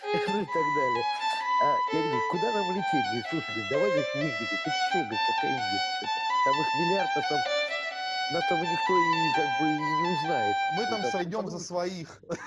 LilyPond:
\new Staff \with { instrumentName = "Violin" } { \time 4/4 \key g \major \tempo 4 = 64 gis'16 a''16 b''8 gis''16 a''16 b''8 a'16 b''16 a''8 g''16 fis''16 e''8 | c''16 d''16 e''8 fis''16 g''16 a''16 g''16 fis''8 a''16 b''16 a''8 g''16 fis''16 | d''16 e''16 fis''8 g''16 a''16 b''16 a''16 g''8 b''16 a''16 g''8 fis''16 g''16 | }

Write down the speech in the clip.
ну и так далее. А, и они говорят, куда нам лететь? Говорит, слушай, говорит, давай, говорит, в Индию. Говорит, ты чего, говорит, какая Индия? Что-то? Там их миллиард, нас там, нас там никто и как бы и не узнает. Мы Вот там сойдем потому за своих.